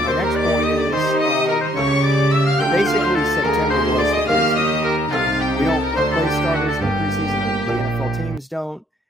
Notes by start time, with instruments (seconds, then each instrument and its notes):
0.07 double bass section D#2, cello section D#3, harpsichord D#3, viola section G4, violin section C5 C6, oboe C5
0.21 violin section A#4 A#5, oboe A#4
0.35 oboe D5, violin section D5 D6
0.63 violin section D#5 D#6, oboe D#5
0.78 violin section D5 D6, oboe D5
0.92 double bass section D#3, cello section D#4, harpsichord D#4 G4, viola section G4, violin section C5 C6, oboe C5
1.19 oboe D#5, violin section D#5 D#6
1.48 violin section A#4 A#5, oboe A#4
1.61 oboe C5, violin section C5 C6
1.75 double bass section C#2, cello section C#3, harpsichord C#3 E4 A4, viola section G4, oboe C#5, violin section C#5 C#6
2.03 oboe D5, violin section D5 D6
2.32 oboe E5, violin section E5 E6
2.45 oboe F5, violin section F5 F6
2.59 double bass section D2, cello section D3, harpsichord D3 F4 A4, viola section F4, oboe G5, violin section G5 G6
2.87 oboe F5, violin section F5 F6
3.02 violin section C5 C6, oboe C5
3.15 oboe A4, violin section A4 A5
3.43 double bass section D2, cello section D3, harpsichord D3 A#3 F4 G#4, viola section G#4, oboe A#4, violin section A#4 A#5
3.70 oboe C5, violin section C5 C6
3.99 oboe D5, violin section D5 D6
4.13 oboe D#5, violin section D#5 D#6
4.27 double bass section D#2, cello section D#3, harpsichord D#3 A#3 D#4 G4, viola section G4, oboe F5, violin section F5 F6
4.56 oboe D#5, violin section D#5 D#6
4.84 violin section A#4 A#5, oboe A#4
5.11 double bass section C2, cello section C3, harpsichord C3 A3 D#4 A4, viola section D#4, violin section F4 F5, oboe F4
5.39 violin section G4 G5, oboe G4
5.68 violin section A4 A5, oboe A4
5.82 violin section A#4 A#5, oboe A#4
5.96 double bass section D2, cello section D3, harpsichord D3 A3 D4 F#4, viola section D4, violin section C5 C6, oboe C5
6.11 violin section A4 A5, oboe A4
6.24 violin section G4 G5, oboe G4
6.52 violin section F#4 F#5, oboe F#4
6.66 violin section A4 A5, oboe A4
6.80 double bass section G1, cello section G2, harpsichord G2, viola section A#3, violin section G4 G5, oboe G4
7.68 double bass section A#1, cello section A#2, harpsichord A#2 A#3 D4 G4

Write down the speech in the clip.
My next point is uh, basically September was the preseason. Mm-hmm. We don't play starters in the preseason, or the NFL teams don't.